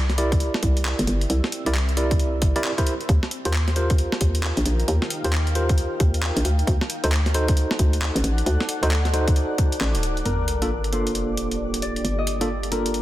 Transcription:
Already playing: C2 C4 G4 E5
0.10 snare, closed hi-hat
0.18 E4 G4 A#4 D5, closed hi-hat
0.32 kick, closed hi-hat
0.40 closed hi-hat
0.54 snare
0.63 C2, kick, closed hi-hat
0.77 closed hi-hat
0.85 clap
0.99 G1, closed hi-hat
1.07 G1, closed hi-hat
1.21 closed hi-hat
1.30 C2, closed hi-hat
1.44 snare
1.52 closed hi-hat
1.66 C2 E4 G4 A#4 D5, closed hi-hat
1.75 clap
1.89 closed hi-hat
1.97 E4 G4 A#4 D5, closed hi-hat
2.11 kick, closed hi-hat
2.19 closed hi-hat
2.42 G1, kick, closed hi-hat
2.56 E4 G4 A#4 D5, closed hi-hat
2.64 clap
2.78 E4 G4 A#4 C5, kick, closed hi-hat
2.87 closed hi-hat
3.01 closed hi-hat
3.09 D#2 D#4, kick, closed hi-hat
3.16 A#4
3.23 snare
3.31 closed hi-hat
3.36 F5
3.45 D#2 F4 G4 A#4 C5, closed hi-hat
3.54 clap
3.63 G5
3.68 snare, closed hi-hat
3.76 F4 G4 A#4 C5, closed hi-hat
3.90 kick, closed hi-hat
3.98 closed hi-hat
4.12 snare
4.21 D#2, kick, closed hi-hat
4.35 closed hi-hat
4.43 clap
4.57 A#1, closed hi-hat
4.66 A#1, closed hi-hat
4.80 closed hi-hat
4.88 D#2, closed hi-hat
5.02 snare
5.10 closed hi-hat
5.24 D#2 F4 G4 A#4 C5, closed hi-hat
5.33 clap
5.47 closed hi-hat
5.55 F4 G4 A#4 C5, closed hi-hat
5.69 kick, closed hi-hat
5.78 closed hi-hat
6.00 D#2, kick, closed hi-hat
6.14 closed hi-hat
6.23 clap
6.36 A#1, closed hi-hat
6.45 D2, closed hi-hat
6.59 F#5, closed hi-hat
6.65 D2 A4 D5, kick, closed hi-hat
6.81 snare
6.90 closed hi-hat
7.04 D2 D#4 F#4 A4 C5, closed hi-hat
7.12 clap
7.26 snare, closed hi-hat
7.34 D#4 F#4 A4 C5, closed hi-hat
7.48 kick, closed hi-hat
7.57 closed hi-hat
7.71 snare
7.79 D2, kick, closed hi-hat
7.93 closed hi-hat
8.02 clap
8.15 A1, closed hi-hat
8.24 A1, closed hi-hat
8.38 closed hi-hat
8.46 D2, closed hi-hat
8.61 snare
8.69 closed hi-hat
8.83 D2 D#4 F#4 A4 C5, closed hi-hat
8.91 clap
9.05 snare, closed hi-hat
9.13 D#4 F#4 A4 C5, closed hi-hat
9.28 kick, closed hi-hat
9.36 closed hi-hat
9.58 kick, closed hi-hat
9.72 closed hi-hat
9.81 A1, clap
9.95 D1, closed hi-hat
10.03 closed hi-hat
10.17 closed hi-hat
10.25 G1 G4 A#4, closed hi-hat, sub drop
10.48 closed hi-hat
10.62 A#3 D4 F4 A4, closed hi-hat
10.84 closed hi-hat
10.93 A#3 D4 F4 A4 C5, closed hi-hat
11.07 closed hi-hat
11.15 closed hi-hat
11.37 closed hi-hat
11.51 closed hi-hat
11.74 closed hi-hat
11.82 D5, closed hi-hat
11.96 closed hi-hat
12.04 G1, closed hi-hat
12.18 D#5
12.27 closed hi-hat
12.41 A#3 D4 F4 A4 D5, closed hi-hat
12.63 closed hi-hat
12.72 A#3 D4 F4 A4 A#4, closed hi-hat
12.86 closed hi-hat
12.94 closed hi-hat

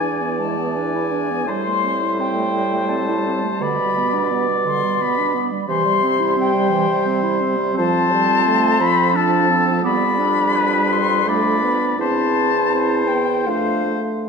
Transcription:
Already playing: E2 E3 D5 G#5
0.02 D4
0.21 B3
0.39 G#3 A5
0.58 B3
0.76 D4 G#5
0.96 E4
1.12 D4
1.31 B3
1.46 A2 G3 C5 C6
1.67 A3
1.85 C4
2.02 E4
2.19 C4 G5
2.37 A3
2.55 G3
2.72 A3
2.89 C4 A5
3.09 E4
3.27 C4
3.44 A3
3.61 B2 D3 D5 B5
3.80 G3
3.97 B3
4.13 D4
4.31 B3
4.49 G3
4.66 D3 C6
4.84 G3
5.01 B3 B5
5.18 D4
5.34 B3
5.52 G3
5.68 C3 E3 G3 C5 C6
5.85 G3
6.03 C4
6.20 E4
6.37 C4 G5
6.54 G3
6.70 E3
6.89 G3
7.06 C4
7.23 E4
7.41 C4
7.57 G3
7.74 F2 F3 C4 C5 A5
8.11 G3
8.46 A3
8.80 F3 B5
9.14 D4 A4 A5
9.48 C4
9.83 F2 G3 B3 D5 B5
10.18 D4
10.56 B4
10.92 C6
11.27 A3 D4 D5 B5
11.63 B3
11.99 E2 C4 E4 C5 A5
12.70 C4
12.74 C5
13.07 B3 G5
13.46 F2 A3 D4 C5 F5
13.86 A3

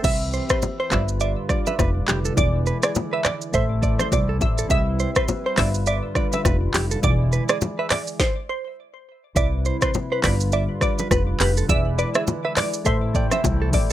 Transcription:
Already playing: C6
0.03 C2 E3 C4 G4 B4 E5, kick, crash, low conga, shaker
0.33 C5, shaker
0.49 B4 C5, kick, cross-stick, shaker
0.62 high bongo, low conga, shaker
0.80 C5
0.90 G1 D3 G3 D4 F4 B4 D5 E5, kick, cross-stick, clap, low conga, shaker
1.08 shaker
1.20 D5 E5, shaker
1.49 G3 D4 F4 D5, kick, cross-stick, shaker
1.66 B4 E5, low bongo, shaker
1.79 F1 B4, kick, cross-stick, high bongo, shaker
2.08 F1 G4, clap, high bongo, low bongo, shaker
2.25 A4, shaker
2.36 E1 E3 G#3 E4 G#4 D5, kick, low conga, shaker
2.66 B4, shaker
2.83 G#4 D5, cross-stick, shaker
2.95 high bongo, low conga, shaker
3.13 B4 E5
3.25 D5, cross-stick, clap, low conga, shaker
3.42 shaker
3.52 A1 C3 E3 A3 E4 A4 C5 E5, kick, shaker
3.81 A3 A4 C5 D5, kick, shaker
3.99 C5, cross-stick, low bongo, shaker
4.12 C2 D5, kick, high bongo, shaker
4.29 A4
4.41 A1 E5, kick, high bongo, low bongo, shaker
4.58 A4, shaker
4.69 C2 G3 C4 G4 B4 D#5 E5, kick, low conga, shaker
4.78 E5
4.99 C5, shaker
5.16 B4 C5, kick, cross-stick, shaker
5.28 high bongo, low conga, shaker
5.46 C5
5.56 G1 D3 G3 D4 F4 B4 D5 E5, kick, cross-stick, clap, open hi-hat, low conga, shaker
5.74 shaker
5.86 D5 E5, shaker
6.14 G3 D4 F4 B4 D5, kick, cross-stick, shaker
6.33 B4 E5, low bongo, shaker
6.45 F1 B4, kick, cross-stick, high bongo, shaker
6.74 F1 G4, clap, open hi-hat, high bongo, low bongo, shaker
6.91 A4, shaker
7.02 E1 E3 G#3 E4 F4 D5, kick, low conga, shaker
7.10 G#4
7.32 B4, shaker
7.49 G#4 D5, cross-stick, shaker
7.61 high bongo, low conga, shaker
7.79 B4 E5
7.90 D5, cross-stick, clap, open hi-hat, low conga, shaker
8.07 shaker
8.20 C5, kick, snare
8.49 C5
9.35 C2 C3 G3 C4 E4 B4 D5 E5, kick, low conga, shaker
9.65 C5, shaker
9.82 B4 C5, kick, cross-stick, shaker
9.94 high bongo, low conga, shaker
10.12 B4 C5
10.22 G1 D3 G3 D4 F4 B4 D5, kick, cross-stick, clap, open hi-hat, low conga, shaker
10.40 shaker
10.52 D5 E5, shaker
10.81 G3 D4 F4 B4 D5, kick, cross-stick, shaker
10.99 B4, low bongo, shaker
11.11 F1 B4, kick, cross-stick, high bongo, shaker
11.40 F1 G4 B4, clap, open hi-hat, low bongo, shaker
11.57 A4, shaker
11.68 E1 E3 G#3 E4 G#4 D5 E5, kick, low conga, shaker
11.98 B4 D5, shaker
12.15 G#4 E5, cross-stick, shaker
12.27 high bongo, low conga, shaker
12.45 B4 E5
12.57 D5, cross-stick, clap, open hi-hat, low conga, shaker
12.73 shaker
12.84 A1 C3 E3 A3 E4 A4 C5 E5, kick, shaker
13.13 A3 A4 C5 D5 G5, kick, shaker
13.31 C5 E5, cross-stick, low bongo, shaker
13.44 C2, kick, high bongo, shaker
13.62 A4
13.73 A1 D5, kick, open hi-hat, low bongo, shaker

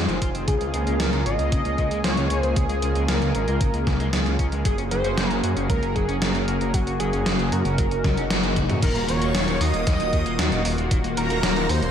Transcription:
Already playing: D#3 C4 F4 G#4
0.09 F1 F3, closed hi-hat
0.22 F1 F4, kick, closed hi-hat
0.35 F1 C4, closed hi-hat
0.48 C#2 C#3 A#3 G#4, kick, closed hi-hat
0.61 C#2 G#3, closed hi-hat
0.74 C#2 C#3, closed hi-hat
0.87 C#2 G#3, closed hi-hat
1.00 C#2 F3 A#4, snare, closed hi-hat
1.13 C#2 C#3, closed hi-hat
1.26 G#1 C#4 D#5, closed hi-hat
1.39 C#2 G#3, closed hi-hat
1.52 G#1 C#3, kick, closed hi-hat
1.65 C#2 G#3, closed hi-hat
1.78 C#2 C#3, kick, closed hi-hat
1.91 C#2 G#3, closed hi-hat
2.04 C#2 F3 C#5, snare, closed hi-hat
2.17 C#2 C#3, closed hi-hat
2.30 C#2 C#4, closed hi-hat
2.40 C#2 G#3 C5, closed hi-hat
2.56 C#2 C#3 G#4, kick, closed hi-hat
2.69 C#2 G#3, closed hi-hat
2.82 C#2 C#3, closed hi-hat
2.95 C#2 G#3, closed hi-hat
3.08 C#2 F3 A#4, snare, closed hi-hat
3.22 C#2 C#3, closed hi-hat
3.35 G#1 C#4 A#4, closed hi-hat
3.48 C#2 G#3, closed hi-hat
3.61 G#1 C#3, kick, closed hi-hat
3.74 C#2 G#3, closed hi-hat
3.87 C#2 C#3, kick, snare, closed hi-hat, mid tom
4.00 C#2 G#3, closed hi-hat
4.13 C#2 F3, snare, closed hi-hat
4.26 C#2 C#3, closed hi-hat
4.39 C#2 C#4, kick, closed hi-hat
4.52 C#2 G#3, closed hi-hat
4.65 F#1 F#3 F#4 G#4, kick, closed hi-hat
4.78 F#1 C#4, closed hi-hat
4.91 F#1 F#3 C5, closed hi-hat
5.04 F#1 C#4, closed hi-hat
5.17 F#1 A#3, snare, closed hi-hat
5.30 F#1 F#3, closed hi-hat
5.43 F#2 F#4, closed hi-hat
5.57 F#1 C#4, closed hi-hat
5.69 C#2 F#3 A#4, kick, closed hi-hat
5.83 F#1 C#4, closed hi-hat
5.95 F#1 F#3 G#4, kick, closed hi-hat
6.09 F#1 C#4, closed hi-hat
6.22 F#1 A#3 A#4, snare, closed hi-hat
6.35 F#1 F#3, closed hi-hat
6.48 F#1 F#4, closed hi-hat
6.61 F#1 C#4, closed hi-hat
6.74 F#1 F#3 F#4, kick, closed hi-hat
6.87 F#1 C#4, closed hi-hat
7.00 F#1 F#3 G#4, closed hi-hat
7.13 F#1 C#4, closed hi-hat
7.26 F#1 A#3, snare, closed hi-hat
7.39 F#1 F#3, closed hi-hat
7.52 F#2 F#4 A#4, closed hi-hat
7.65 F#1 C#4, closed hi-hat, mid tom
7.78 F#1 F#3, kick, closed hi-hat, swell
7.91 F#1 C#4, closed hi-hat
8.04 C#2 F#3, kick, snare, closed hi-hat, mid tom
8.17 F#1 C#4, closed hi-hat
8.30 F#1 A#3, snare, closed hi-hat, high tom
8.43 F#1 F#3, closed hi-hat, high tom
8.56 F#1 F#4, kick, closed hi-hat, mid tom
8.69 F#2 C#4, closed hi-hat, mid tom
8.82 D#1 D#3 A#3 F4 F#4 A#4 A#5, kick, closed hi-hat, crash
8.96 D#1 A#3, closed hi-hat
9.09 D#1 D#3 C#5 C#6, closed hi-hat
9.22 D#1 A#3, closed hi-hat
9.35 D#1 F#3, snare, closed hi-hat
9.48 D#1 D#3, closed hi-hat
9.61 D#2 D#4 D#5 D#6, open hi-hat
9.74 D#1 A#3, closed hi-hat
9.87 D#2 D#3 D#5 D#6, kick, snare, closed hi-hat
10.00 D#1 A#3, closed hi-hat
10.13 D#2 D#3, kick, closed hi-hat
10.26 D#1 A#3, closed hi-hat
10.39 D#2 F#3, snare, closed hi-hat
10.52 D#1 D#3, closed hi-hat
10.65 D#1 D#4, open hi-hat
10.78 D#1 A#3, closed hi-hat
10.91 D#1 D#3, kick, closed hi-hat
11.04 D#1 A#3, closed hi-hat
11.17 D#1 D#3 A#4 A#5, closed hi-hat
11.30 D#1 A#3, closed hi-hat
11.43 D#1 F#3, snare, closed hi-hat
11.56 D#1 D#3, closed hi-hat
11.69 D#2 D#4 C5 C6, open hi-hat
11.82 D#1 A#3, closed hi-hat

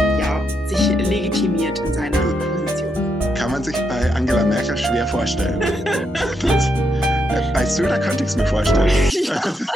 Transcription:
Already playing: C#2 C#3 G#3 B3 E4 G#4 B4 D#5
0.22 C#2, cross-stick, closed hi-hat, shaker
0.49 closed hi-hat, shaker
0.74 D5, kick, closed hi-hat, shaker
0.78 G#3 C4 D4
1.02 A#1 A#2 F4 G#4, kick, closed hi-hat, shaker
1.06 C5 D5
1.31 G#3 C4 D4 G#4, cross-stick, closed hi-hat, shaker
1.57 A#4, closed hi-hat, shaker
1.85 A#1, kick, closed hi-hat, shaker
2.11 D#2 D#3 G3 F4 G4 A#4 C5, kick, cross-stick, closed hi-hat, shaker
2.15 D4 F4 D6
2.40 C5, closed hi-hat, shaker
2.67 D5, cross-stick, closed hi-hat, shaker
2.94 G3 F4, kick, closed hi-hat, shaker
3.20 A#1 A#2 D#5, kick, closed hi-hat, shaker
3.48 A#1, closed hi-hat, shaker
3.74 G3 F4 D#5, cross-stick, closed hi-hat, shaker
4.02 D#2, kick, closed hi-hat, shaker
4.27 D2 F4 G#4 C5 D5, kick, closed hi-hat, shaker
4.31 D3 G#3 C4 F4 D5
4.57 cross-stick, closed hi-hat, shaker
4.84 F5, closed hi-hat, shaker
5.11 F3 B3 D#4, kick, closed hi-hat, shaker
5.37 G1 G2 F4 A#4 B4, kick, closed hi-hat, shaker
5.43 D#5
5.65 D#2, cross-stick, closed hi-hat, shaker
5.93 F3 B3 D#4, closed hi-hat, shaker
6.19 G1, kick, closed hi-hat, shaker
6.47 C2 C3 D#3 A#3 D4 G4 A#4 G5, kick, cross-stick, closed hi-hat, shaker
6.51 D5
6.75 D#3 A#3 D4, closed hi-hat, shaker
7.02 G5, cross-stick, closed hi-hat, shaker
7.29 D#3 A#3 D4 F5, kick, closed hi-hat, shaker
7.56 G2 D#5, kick, closed hi-hat, shaker
7.83 G2 D5, closed hi-hat, shaker
8.10 D#3 A#3 D4, cross-stick, closed hi-hat, shaker
8.38 G1 D#5, kick, closed hi-hat, shaker
8.62 F#1 E4 G#4, kick, closed hi-hat, shaker
8.67 F#3 A#3 E4 G#4 A#4 C#5 E5
8.92 A#3 E4 G#4, cross-stick, closed hi-hat, shaker

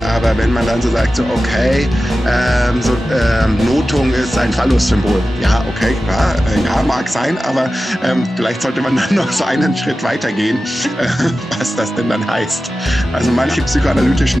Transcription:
Already playing: A2 E3 A3
0.06 A1
0.23 E1 E2 B2 E3, kick, crash
0.42 E1 B2 E3, kick
0.60 E1 E2 B2 E3, snare, crash
0.80 A#1 B2 E3
0.99 B1 B2 F#3 B3, kick, crash
1.17 B2 F#3 B3
1.36 B1 B2 F#3 B3, snare, crash
1.55 B1
1.72 B1, kick, crash
1.92 G#2 B3, kick
1.96 F#3
2.10 A#1 B2 F#3 B3, snare, crash
2.29 F#3 B3
2.47 A1 A2 E3, kick, crash
2.51 A3
2.65 E3 A3
2.84 A1 A2 E3 A3, snare, crash
3.04 D#2
3.21 E1 E2 B2 E3, kick, crash
3.40 E1 B2 E3, kick
3.58 E1 E2 B2 E3, snare, crash
3.77 C#2 B2 E3
3.96 B1 B2 F#3 B3, kick, crash
4.14 B2 F#3 B3
4.33 B1 B2 F#3 B3, snare, crash
4.53 B1
4.70 B1, kick, crash
4.89 G#2 F#3 B3, kick
5.07 A#1 B2 F#3, snare, crash
5.11 B3
5.26 F#3 B3
5.44 A1 A2 E3 A3, kick, crash
5.64 E3 A3
5.81 A1 A2 E3, snare, crash
5.85 A3
6.01 A1
6.19 E1 E2 B2 E3, kick, crash
6.37 E1 B2 E3, kick
6.55 E1 E2 B2 E3, snare, crash
6.74 G#1 B2 E3, snare
6.92 B2 F#3 B3
7.10 E3 B3 E4
7.30 A5
7.66 B2 F#3 B3 F#5
7.85 F#3 C#4 F#4 E5
8.04 B2 F#3 F#5
8.22 B2 F#3 E5
8.41 B2 F#3 B3 C#5
8.60 E3 B3 E4 C5
8.80 B4
9.00 C#5
9.17 B2 F#3 B3 B4
9.35 F#3 C#4 F#4 A4
9.53 B2 F#3 F#4
9.72 B2 F#3
9.90 E2 B2 E3
10.08 G#2 D#3 G#3
10.29 A5
10.63 E2 B2 E3 F#5
10.81 B2 F#3 B3 E5
11.00 E2 B2 F#5
11.19 E2 B2 E5
11.37 E2 B2 E3 C#5
11.55 G#2 D#3 G#3 C#5
11.75 B4
11.96 C#5
12.11 G#2 D#3 G#3 B4
12.29 E2 B2 E3 A4
12.50 E4
12.67 B2 F#3 B3
12.86 B1 B2 F#3 B3, kick, crash
13.04 E2 E3 B3 E4
13.22 A5, snare, crash
13.59 B1 B2 F#3 B3 F#5, kick, crash
13.78 F#2 F#3 C#4 F#4 E5, kick
13.96 B1 B2 F#3 F#5, snare, crash
14.15 B1 B2 F#3 E5, kick
14.33 B1 B2 F#3 B3 C#5, kick, crash

